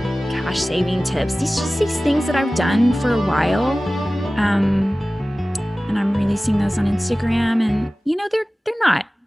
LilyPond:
<<
  \new Staff \with { instrumentName = "String section" } { \time 4/4 \key fis \phrygian \tempo 4 = 157 << { <c'' c'''>1 | <b' b''>1 | <a' a''>1 | r1 |
r1 | r1 | } \\ { <g e''>1~ | <g e''>1 | <fis' d''>1 | r1 |
r1 | r1 | } >> }
  \new Staff \with { instrumentName = "Clean electric guitar" } { \time 4/4 \key fis \phrygian b'8 a'8 a'8 g'8 g'8 a'8 g'4 | b'8 a'8 a'8 g'8 g'8 a'8 b'8 a'8 | b'8 a'8 a'8 fis'8 a'8 fis'8 e'4 | b'8 a'8 a'8 fis'8 fis'8 a'8 b'8 a'8 |
b'8 a'8 a'8 fis'8 fis'8 a'8 fis'4 | fis'8 r2. r8 | }
  \new Staff \with { instrumentName = "Upright piano" } { \time 4/4 \key fis \phrygian <g c' e' a'>8 <g c' e' g'>8 <g c' e' g'>8 <g c' e' fis'>8 <g c' e' g'>8 <g c' e' g'>8 <g c' e' g'>8 <g c' e' g'>8 | <g b e' g'>8 <g b e' a'>8 <g b e' g'>8 <g b e' g'>8 <g b e' fis'>8 <g b e' g'>8 <g b e' fis'>8 <g b e' g'>8 | <a d' fis' a'>8 <a d' fis' a'>8 <a d' fis' a'>8 <a d' fis' a'>8 <a d' fis' b'>8 <a d' fis' a'>8 <a d' fis' a'>8 <a d' fis' a'>8 | r1 |
r1 | r1 | }
  \new Staff \with { instrumentName = "Lead electric guitar" } { \time 4/4 \key fis \phrygian e'4. r2 r8 | e'4. b4. cis'8 d'8~ | d'2. r4 | r1 |
r1 | r1 | }
  \new Staff \with { instrumentName = "Overdriven electric guitar" } { \time 4/4 \key fis \phrygian <c g c' e'>8 <g c' e'>8 <c g c' e'>8 <g c' e'>8 <c g c' e'>8 <g c' e'>8 <c g c' e'>8 <g c' e'>8 | <e g b e'>8 <g b e'>8 <e g b e'>8 <g b e'>8 <e g b e'>8 <g b e'>8 <e g b e'>8 <g b e'>8 | <d fis a d'>8 <fis a d'>8 <d fis a d'>8 <fis a d'>8 <d fis a d'>8 <fis a d'>8 <d fis a d'>8 <fis a d'>8 | <fis, cis e a cis'>8 <e a cis'>8 <cis e a cis'>8 <e a cis'>8 <fis, cis e a cis'>8 <e a cis'>8 <cis e a cis'>8 <e a cis'>8 |
<fis, cis e a cis'>8 <e a cis'>8 <cis e a cis'>8 <e a cis'>8 <fis, cis e a cis'>8 <e a cis'>8 <cis e a cis'>8 <e a cis'>8 | <d fis a d'>8 r2. r8 | }
  \new Staff \with { instrumentName = "Picked electric bass" } { \clef bass \time 4/4 \key fis \phrygian c,2 b,,8 c,8 c,8 a,,8 | e,2~ e,16 r16 e,8 g,8 cis,8 | d,2 fis,8 fis,8 d,8 g,8 | fis,,8 r16 fis,,16 a,,8 cis,8 fis,8 a,,4 r8 |
fis,,8 r16 fis,,16 a,,8 fis,,8 fis,8 fis,,4 r8 | d,8 r2. r8 | }
>>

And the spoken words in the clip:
cash saving tips. These just these things that i've done for a while. Um and i'm releasing those on instagram. And you know they're they're not